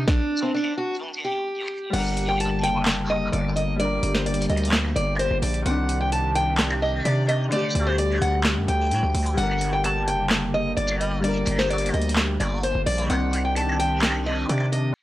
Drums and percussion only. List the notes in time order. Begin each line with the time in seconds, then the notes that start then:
0.08 kick, snare
1.94 closed hi-hat, crash
2.17 closed hi-hat
2.40 closed hi-hat
2.63 closed hi-hat
2.86 snare, clap, closed hi-hat
3.33 closed hi-hat
3.57 closed hi-hat
3.80 closed hi-hat
4.03 closed hi-hat
4.15 snare
4.26 closed hi-hat
4.34 closed hi-hat
4.42 closed hi-hat
4.50 closed hi-hat
4.57 closed hi-hat
4.65 closed hi-hat
4.72 snare, clap, closed hi-hat
4.96 closed hi-hat
5.19 closed hi-hat
5.43 closed hi-hat, open hi-hat
5.54 closed hi-hat
5.66 closed hi-hat
5.89 closed hi-hat
6.12 closed hi-hat
6.35 closed hi-hat
6.58 snare, clap, closed hi-hat
7.05 closed hi-hat
7.29 closed hi-hat
7.52 closed hi-hat
7.75 closed hi-hat
7.98 closed hi-hat
8.22 closed hi-hat
8.44 snare, clap, closed hi-hat
8.68 closed hi-hat
8.91 closed hi-hat
9.15 closed hi-hat, open hi-hat
9.26 closed hi-hat
9.38 closed hi-hat
9.61 closed hi-hat
9.84 closed hi-hat
10.08 closed hi-hat
10.30 snare, clap, closed hi-hat
10.77 closed hi-hat
11.01 closed hi-hat
11.24 closed hi-hat
11.47 closed hi-hat
11.59 snare
11.70 closed hi-hat
11.78 closed hi-hat
11.86 closed hi-hat
11.94 closed hi-hat
12.02 closed hi-hat
12.09 closed hi-hat
12.16 snare, clap, closed hi-hat
12.40 closed hi-hat
12.63 closed hi-hat
12.87 closed hi-hat, open hi-hat
12.98 closed hi-hat
13.10 closed hi-hat
13.33 closed hi-hat
13.56 closed hi-hat
13.80 closed hi-hat
14.02 snare, clap, closed hi-hat
14.49 closed hi-hat
14.73 closed hi-hat